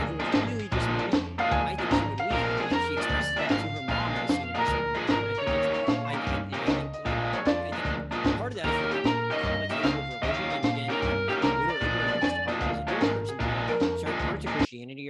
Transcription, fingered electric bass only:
Already playing: D2
0.34 G#1
0.72 A#1
1.12 F2
1.51 D2
1.91 G#1
2.30 A#1
2.70 F2
3.10 D2
3.49 G#1
3.89 A#1
4.29 F2
4.68 D2
5.08 G#1
5.47 D#2
5.87 A#2
6.27 G2
6.66 C#2
7.06 A#1
7.45 F2
7.85 D2
8.24 G#1
8.64 D#2
9.04 A#2
9.43 G2
9.83 C#2
10.23 D#2
10.62 A#2
11.02 G2
11.42 C2
11.81 A#1
12.21 F2
12.61 D2
13.01 G#1
13.40 A#1
13.80 F2
14.20 D2
14.60 G#1

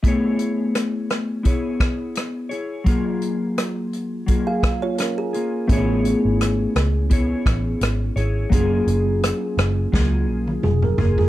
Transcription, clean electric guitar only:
0.03 A3 B3 E4 G#4
0.08 C#5
1.43 B3 E4 G#4 C#5
2.49 E4 G#4 C#5
2.84 F#3 A#3 F4
2.89 G#4
4.26 F#3 A#3 F4 G#4
5.33 A#3 F4 G#4
5.67 A3 B3 E4
5.72 G#4 C#5
7.10 B3 E4 G#4 C#5
8.16 E4 G#4 C#5
8.50 F#3 A#3 F4
8.54 G#4
9.92 F#3 A#3 F4 G#4
10.98 A#3 F4 G#4

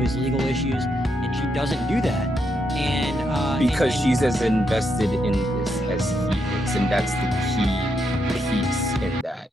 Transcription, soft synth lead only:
0.73 F#5
1.06 G#5
1.73 F#5
2.05 E5
2.38 F#5
3.05 D#5
3.70 F#5
5.02 B4
6.00 D#5
6.33 G#5
6.67 F#5
7.67 E5

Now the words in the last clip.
his legal issues and she doesn't do that and uh because and, and, she's as invested in this as he is and that's the key mm-hmm. piece in that